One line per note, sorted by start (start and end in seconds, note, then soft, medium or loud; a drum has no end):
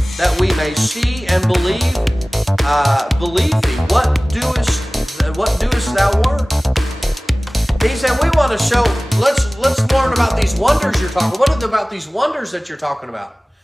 0.13 closed hi-hat soft
0.24 0.34 A1 loud
0.24 open hi-hat loud
0.39 0.47 G2 medium
0.39 kick medium
0.39 closed hi-hat medium
0.50 kick loud
0.50 snare loud
0.50 closed hi-hat medium
0.65 closed hi-hat soft
0.77 0.86 A2 medium
0.77 open hi-hat loud
0.91 open hi-hat medium
1.03 kick loud
1.03 closed hi-hat medium
1.17 closed hi-hat soft
1.29 1.38 E2 medium
1.29 open hi-hat loud
1.43 1.51 A2 loud
1.43 closed hi-hat medium
1.55 kick loud
1.55 snare loud
1.55 closed hi-hat medium
1.69 1.77 E2 loud
1.81 1.90 E2 medium
1.81 open hi-hat loud
1.95 2.26 A1 medium
1.95 closed hi-hat medium
2.07 kick loud
2.07 closed hi-hat medium
2.21 closed hi-hat soft
2.33 2.42 A1 loud
2.33 open hi-hat loud
2.47 2.55 G2 medium
2.47 closed hi-hat soft
2.59 kick loud
2.59 snare loud
2.59 closed hi-hat medium
2.73 closed hi-hat soft
2.85 2.94 A2 medium
2.85 open hi-hat loud
2.99 closed hi-hat medium
3.11 kick loud
3.11 closed hi-hat medium
3.26 closed hi-hat soft
3.37 3.47 E2 medium
3.37 open hi-hat loud
3.52 3.59 A2 loud
3.52 closed hi-hat soft
3.64 kick loud
3.64 snare loud
3.64 closed hi-hat medium
3.78 3.85 E2 medium
3.90 3.99 D2 medium
3.90 open hi-hat loud
4.04 4.35 D2 medium
4.04 closed hi-hat soft
4.16 kick loud
4.16 closed hi-hat medium
4.30 closed hi-hat soft
4.42 4.51 D2 loud
4.42 open hi-hat loud
4.56 4.64 C2 medium
4.56 kick medium
4.56 closed hi-hat soft
4.68 kick loud
4.68 snare loud
4.68 closed hi-hat medium
4.82 closed hi-hat soft
4.94 5.03 D1 medium
4.94 open hi-hat loud
5.08 open hi-hat medium
5.20 kick loud
5.20 closed hi-hat medium
5.34 closed hi-hat soft
5.46 5.55 A1 medium
5.46 open hi-hat loud
5.60 5.68 D1 loud
5.60 closed hi-hat soft
5.72 kick loud
5.72 snare loud
5.72 closed hi-hat medium
5.87 5.94 B2 loud
5.98 6.07 A1 medium
5.98 open hi-hat loud
6.12 6.44 D2 medium
6.12 closed hi-hat soft
6.24 kick loud
6.24 closed hi-hat medium
6.39 closed hi-hat soft
6.50 6.60 D2 loud
6.50 open hi-hat loud
6.65 6.72 C2 medium
6.65 closed hi-hat soft
6.77 kick loud
6.77 snare loud
6.77 closed hi-hat medium
6.91 closed hi-hat soft
7.03 7.12 D1 medium
7.03 open hi-hat loud
7.17 closed hi-hat soft
7.29 kick loud
7.29 closed hi-hat medium
7.43 closed hi-hat soft
7.55 7.64 A1 medium
7.55 open hi-hat loud
7.69 7.77 D1 loud
7.69 kick medium
7.69 closed hi-hat soft
7.81 kick loud
7.81 snare loud
7.81 closed hi-hat medium
7.95 closed hi-hat soft
8.07 8.16 C2 medium
8.07 open hi-hat loud
8.21 8.29 C2 loud
8.21 closed hi-hat soft
8.33 kick loud
8.33 closed hi-hat medium
8.48 closed hi-hat soft
8.59 8.69 A1 loud
8.59 open hi-hat loud
8.74 8.81 G2 medium
8.74 kick medium
8.74 closed hi-hat soft
8.86 kick loud
8.86 snare loud
8.86 closed hi-hat medium
9.00 closed hi-hat soft
9.11 9.21 A2 medium
9.11 open hi-hat loud
9.26 open hi-hat medium
9.38 kick loud
9.38 closed hi-hat medium
9.52 closed hi-hat soft
9.64 9.73 E2 medium
9.64 open hi-hat loud
9.78 9.86 A2 loud
9.78 closed hi-hat soft
9.90 kick loud
9.90 snare loud
9.90 closed hi-hat medium
10.04 10.12 E2 medium
10.16 10.25 E2 medium
10.16 open hi-hat loud
10.30 10.61 A1 medium
10.30 closed hi-hat soft
10.42 kick loud
10.42 closed hi-hat medium
10.56 closed hi-hat soft
10.68 10.77 A1 loud
10.68 open hi-hat loud
10.82 10.90 G2 medium
10.82 closed hi-hat soft
10.94 kick loud
10.94 snare loud
10.94 closed hi-hat medium
11.08 closed hi-hat soft
11.20 11.29 A2 medium
11.20 open hi-hat loud
11.35 closed hi-hat soft
11.46 kick loud
11.46 closed hi-hat medium
11.61 closed hi-hat soft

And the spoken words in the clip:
that we may see and believe, uh, believe thee? What doest, what doest thou work? He said, We want to show, let's let's learn about these wonders you're talking. What are about these wonders that you're talking about?